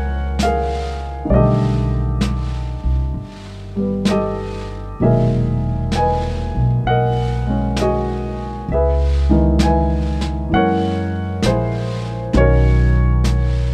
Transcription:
Already playing: upright bass C#2, grand piano F3 G#3 A#3 C#4 A#4 C#5 F5 F#5 G#5
0.39 grand piano F5, brush sweep, snare, hi-hat pedal
0.45 grand piano G#4 A#4
1.25 grand piano D#3 G3
1.29 upright bass B1, grand piano A3 D5, brush sweep
1.34 grand piano D3 G4 A4 D#5
2.21 brush sweep, snare, hi-hat pedal
2.84 upright bass C2
3.13 upright bass G1, brush sweep
3.76 grand piano G3 B3
4.05 grand piano D#5, brush sweep, snare, hi-hat pedal
4.11 grand piano G4 A4
4.99 upright bass E1, grand piano A#2 D#3 F#3 G#3 G#4 E5, brush sweep
5.04 grand piano A#4
5.92 grand piano G#5, brush sweep, snare, hi-hat pedal
5.97 grand piano B4 D#5
6.55 upright bass B1
6.84 upright bass B1, grand piano F#5, brush sweep
6.89 grand piano A#4 D#5
7.47 grand piano G#3 C#4
7.76 grand piano D#5, brush sweep, snare, hi-hat pedal
7.81 grand piano F#4 G#4
8.68 upright bass C#2, grand piano E5, brush sweep
8.74 grand piano G#4 B4
9.29 grand piano D#3 E3 G#3 B3
9.59 grand piano G#5, brush sweep, snare, hi-hat pedal
9.65 grand piano B4 E5
10.21 snare
10.49 upright bass F#2, grand piano E3 G#3 A#3, brush sweep
10.54 grand piano C#4 A#4 C#5 F#5
11.42 upright bass A#1, grand piano C5, brush sweep, snare, hi-hat pedal
11.47 grand piano E4 G#4
12.33 upright bass B1, grand piano D#3 F#3 C#4 C#5, brush sweep, snare
12.39 grand piano F#4 A#4
13.24 brush sweep, snare, hi-hat pedal

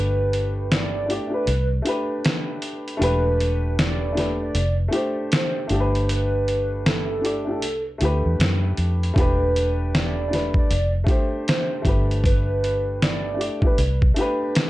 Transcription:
Already playing: fingered electric bass G1, upright piano A3 D4 G4 B4, soft synth lead B4
0.33 closed hi-hat
0.72 soft synth lead D5, snare, closed hi-hat
1.06 upright piano A3 D4, closed hi-hat
1.10 upright piano G4 D5
1.27 upright piano A3 D4
1.32 upright piano G4 B4, soft synth lead B4
1.47 fingered electric bass C2, closed hi-hat
1.82 upright piano A3 D4, closed hi-hat
1.86 upright piano G4 B4
2.25 snare, closed hi-hat
2.62 closed hi-hat
2.88 closed hi-hat
2.97 upright piano A3 D4
3.01 fingered electric bass E1, upright piano G4 B4, soft synth lead B4, closed hi-hat
3.40 closed hi-hat
3.79 soft synth lead D5, snare, closed hi-hat
4.12 upright piano A3 D4
4.17 upright piano G4 B4, snare, closed hi-hat
4.43 soft synth lead D5
4.55 fingered electric bass F1, closed hi-hat
4.88 upright piano A3 D4
4.92 upright piano G4 C5, closed hi-hat
5.32 soft synth lead C5, snare, closed hi-hat
5.67 fingered electric bass G1, upright piano A3 D4, closed hi-hat
5.72 upright piano G4 A4
5.80 upright piano B4
5.95 closed hi-hat
6.09 soft synth lead B4, closed hi-hat
6.48 closed hi-hat
6.86 soft synth lead A4, snare, closed hi-hat
7.19 upright piano A3 D4
7.24 upright piano G4 D5, closed hi-hat
7.44 upright piano A3 D4
7.49 upright piano G4 A4, soft synth lead A4
7.62 fingered electric bass C2, closed hi-hat
7.98 fingered electric bass D2, upright piano A3 D4, closed hi-hat
8.02 upright piano G4 B4
8.26 fingered electric bass E2
8.39 fingered electric bass F#2, snare, closed hi-hat
8.77 fingered electric bass F2, closed hi-hat
9.03 closed hi-hat
9.14 fingered electric bass E1, upright piano A3 D4, kick
9.18 upright piano G4 B4, soft synth lead B4, closed hi-hat
9.56 closed hi-hat
9.95 soft synth lead D5, snare, closed hi-hat
10.28 upright piano A3 D4
10.32 upright piano G4 B4, snare, closed hi-hat
10.54 kick
10.58 soft synth lead D5
10.70 fingered electric bass F1, closed hi-hat
11.04 upright piano A3 D4, kick
11.08 upright piano G4 C5, closed hi-hat
11.48 soft synth lead C5, snare, closed hi-hat
11.82 fingered electric bass G1, upright piano A3 D4, kick, closed hi-hat
11.87 upright piano G4 B4
12.11 closed hi-hat
12.24 soft synth lead B4, kick, closed hi-hat
12.64 closed hi-hat
13.02 soft synth lead D5, snare, closed hi-hat
13.34 upright piano A3 D4
13.39 upright piano G4 D5, closed hi-hat
13.60 upright piano A3 D4, kick
13.64 upright piano G4 B4, soft synth lead B4
13.78 fingered electric bass C2, closed hi-hat
14.02 kick
14.14 upright piano A3 D4, closed hi-hat
14.18 upright piano G4 B4
14.55 snare, closed hi-hat

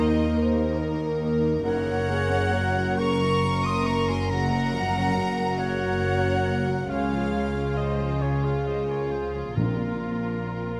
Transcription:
Already playing: double bass section D#2, cello section D#2, harp D#3 A#3 D#4 A#4 D#5, viola section A#3 D#4, french horn section A#4, violin section A#4 D#5, flute section C5, oboe D#5
0.16 harp A#4
0.37 french horn section C5, harp D#5
0.57 harp A#4
0.79 french horn section A#4, harp D#5
1.00 harp A#4
1.21 harp D#4, french horn section A#4
1.42 harp A#3
1.64 double bass section F#1, harp F#2, cello section F#2, viola section C#3 A#3, violin section A#4 F#5, french horn section A#4, flute section C#5, oboe F#5
1.86 harp C#3, viola section F#3
2.07 harp A#3, viola section A#3, french horn section G#4
2.31 viola section C#4, harp A#4
2.54 viola section A#3, french horn section F#4
2.77 viola section F#3, harp A#4
2.99 viola section C#3, french horn section A#4, flute section A#5, oboe C#6, violin section C#6
3.21 viola section F#3, harp A#4
3.44 viola section A#3
3.64 viola section C#4, harp A#4, flute section C6, violin section D#6, oboe D#6
3.86 harp C#3, viola section A#3, flute section A#5, violin section C#6, oboe C#6
4.08 viola section F#3, harp A#3, flute section G#5, oboe C6, violin section C6
4.30 harp F#2, viola section C#3, french horn section F#4, flute section F#5, violin section A#5, oboe A#5
4.51 harp C#3, viola section F#3
4.72 french horn section F3, harp A#3, viola section A#3
4.93 viola section C#4, harp A#4
5.17 viola section A#3, french horn section F#4
5.38 viola section F#3, harp A#4
5.58 viola section C#3, flute section C#5, oboe F#5, violin section F#5
5.81 viola section F#3
6.04 viola section A#3
6.24 viola section C#4, harp A#4
6.46 harp C#3, viola section A#3
6.69 viola section F#3, harp A#3
6.89 double bass section C#2, harp C#3, cello section C#3, viola section C#3 G#3, violin section F4 F5, french horn section G#4, flute section C#5, oboe F5
7.12 viola section F3, harp G#3
7.36 viola section G#3
7.56 viola section C#4, harp G#4
7.78 viola section G#3, flute section C5, oboe D#5, violin section D#5, harp F5
7.99 viola section F3, harp G#4
8.22 viola section C#3, flute section G#4, violin section C#5, oboe C#5, harp C#5
8.44 viola section F3, flute section C#5, oboe F5, violin section F5
8.66 viola section G#3, flute section C5, harp C#5, violin section D#5, oboe D#5
8.88 viola section C#4, harp G#4, flute section A#4, violin section C#5, oboe C#5
9.11 harp G#3, viola section G#3, flute section G#4, oboe C5, violin section C5
9.33 viola section F3, harp C#4, flute section F4, violin section G#4, oboe G#4
9.55 double bass section A#1, harp A#2, cello section A#2, timpani A#2, viola section F3 C4, flute section F4, oboe A#4, french horn section A#4, violin section A#4
9.79 harp F3, viola section A#3
10.02 harp C4, viola section C4
10.25 viola section D4, harp A#4
10.47 viola section C4, harp D5
10.69 viola section A#3, harp C5

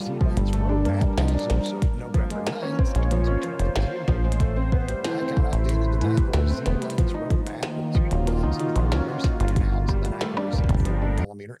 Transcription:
Already playing: analog synth pad G3 A#3 D4 F4 A4
0.21 felt piano F3, kick
0.26 analog synth pad A#4
0.37 acid bass G1, felt piano G3, closed hi-hat
0.53 felt piano A3, closed hi-hat
0.69 felt piano D4
0.85 acid bass G2, felt piano A#3, closed hi-hat
1.01 felt piano G3, kick, closed hi-hat
1.17 acid bass C2, felt piano F3, snare, closed hi-hat
1.28 closed hi-hat
1.34 felt piano D4
1.39 closed hi-hat
1.50 acid bass A#1, felt piano F3, analog synth pad A#3, snare, closed hi-hat
1.66 closed hi-hat
1.82 kick, closed hi-hat
2.14 felt piano F3, kick, closed hi-hat
2.30 felt piano G#3, closed hi-hat
2.35 analog synth pad C#5
2.41 analog synth pad F4
2.46 felt piano A#3, snare, closed hi-hat
2.63 felt piano C#4
2.69 analog synth pad C5
2.79 felt piano C4, kick
2.95 acid bass A#1, felt piano G#3, closed hi-hat
3.11 felt piano F3, closed hi-hat
3.27 acid bass G#1, felt piano C#4
3.43 felt piano F3, closed hi-hat
3.59 acid bass F1, closed hi-hat
3.76 acid bass G#1, snare, closed hi-hat
4.08 acid bass A#1, felt piano F3, kick, snare
4.24 acid bass A1, felt piano G#3
4.32 closed hi-hat
4.40 felt piano A3, analog synth pad A3, kick, closed hi-hat
4.56 felt piano C4
4.66 analog synth pad E4
4.72 felt piano B3, kick
4.88 felt piano G3, closed hi-hat
5.04 felt piano E3, snare, closed hi-hat
5.21 felt piano C4
5.37 felt piano E3, kick
5.53 acid bass A1, analog synth pad B4, closed hi-hat
5.69 closed hi-hat
6.01 acid bass A2, felt piano E3, closed hi-hat
6.17 felt piano G3, kick, closed hi-hat
6.33 acid bass D2, felt piano A3, snare, closed hi-hat
6.50 felt piano C4
6.66 acid bass E1, felt piano B3, snare, closed hi-hat
6.82 felt piano G3, closed hi-hat
6.90 closed hi-hat
6.98 analog synth pad D#3, felt piano F3, kick, closed hi-hat
7.14 analog synth pad A#3, felt piano D#4
7.27 felt piano F3, analog synth pad F4, kick, closed hi-hat
7.47 closed hi-hat
7.63 snare, closed hi-hat
7.95 felt piano F3, kick
8.11 acid bass D#1, felt piano F#3, analog synth pad F#4, closed hi-hat
8.27 felt piano A#3, closed hi-hat
8.43 acid bass C#2, felt piano D#4
8.59 felt piano D#4, closed hi-hat
8.75 acid bass A#1, felt piano F3, closed hi-hat
8.92 acid bass C#2, felt piano C#4, snare, closed hi-hat
9.08 felt piano C#4
9.24 felt piano D#4, kick, snare, closed hi-hat
9.40 acid bass G1, felt piano F4, closed hi-hat
9.48 closed hi-hat
9.56 analog synth pad G3, kick, closed hi-hat
9.88 felt piano G3, kick, percussion blips
10.05 felt piano G3, closed hi-hat
10.21 felt piano A3, snare, closed hi-hat
10.37 felt piano D4, percussion blips
10.43 analog synth pad D4
10.53 felt piano A#3, kick
10.58 analog synth pad A4 A#4, kick
10.64 kick
10.69 acid bass G1, felt piano G3, kick, closed hi-hat
10.74 kick
10.80 kick
10.85 felt piano F3, closed hi-hat
11.01 felt piano D4
11.18 acid bass G2, felt piano F3, closed hi-hat

